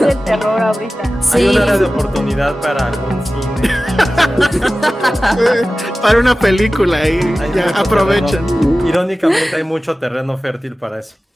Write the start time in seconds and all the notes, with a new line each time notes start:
Already playing: D3 A3 B3 C#4 F#4 A4 C#5 B5
0.09 kick, shaker
0.26 F#3, closed hi-hat, shaker
0.41 cross-stick, closed hi-hat, shaker
0.58 F#3, shaker
0.74 shaker
0.88 E3 G#3 B3 C#4, closed hi-hat, shaker
0.92 G#4
1.04 B1 B3 G#4 E5, kick, closed hi-hat, shaker
1.22 shaker
1.35 B1 F#3, shaker
1.53 B1, closed hi-hat, shaker
1.67 C#4, cross-stick, closed hi-hat, shaker
1.85 shaker
1.97 B1 E3 G#3 B3 C#4 G#4, kick, shaker
2.16 G#3, closed hi-hat, shaker
2.30 kick, closed hi-hat, shaker
2.48 F#4, shaker
2.62 shaker
2.79 B1 F#3, closed hi-hat, shaker
2.93 cross-stick, closed hi-hat, shaker
3.10 F#3, shaker
3.23 B1 E3 G#3 B3 C#4 G#4, shaker
3.42 closed hi-hat, shaker
3.56 B1 B3 C#6, kick, closed hi-hat, shaker
3.74 cross-stick, shaker
3.88 B1 F#3, shaker
4.05 B1, closed hi-hat, shaker
4.19 C#4, cross-stick, closed hi-hat, shaker
4.37 shaker
4.49 B1 E3 G#3 B3 C#4 G#4, kick, shaker
4.68 G#3, closed hi-hat, shaker
4.83 closed hi-hat, shaker
5.00 F#4, shaker
5.14 kick, shaker
5.30 E3 F#3 G#3 B3 C#4 G#4, closed hi-hat, shaker
5.46 cross-stick, closed hi-hat, shaker
5.61 E3 F#3 G#3 B3 C#4 G#4, shaker
5.79 shaker
5.95 closed hi-hat, shaker
6.09 B1 B3 A4 B5, kick, closed hi-hat, shaker
6.26 darbuka tek, shaker
6.41 B1 F#3, shaker
6.58 B1, closed hi-hat, darbuka ka, shaker
6.73 D4, cross-stick, closed hi-hat, shaker
6.90 shaker
7.02 B1 D3 A3 B3 C#4 F#4, kick, shaker
7.20 A3, closed hi-hat, darbuka tek, darbuka dum, shaker
7.35 kick, closed hi-hat, shaker
7.53 F#4, shaker
7.67 darbuka ka, darbuka tek, shaker
7.85 B1 F#3, closed hi-hat, shaker
7.99 cross-stick, closed hi-hat, shaker
8.16 F#3, darbuka tek, shaker
8.29 B1 D3 A3 B3 C#4 F#4, shaker
8.48 closed hi-hat, shaker
8.62 B1 B3, kick, closed hi-hat, shaker
8.80 cross-stick, darbuka tek, shaker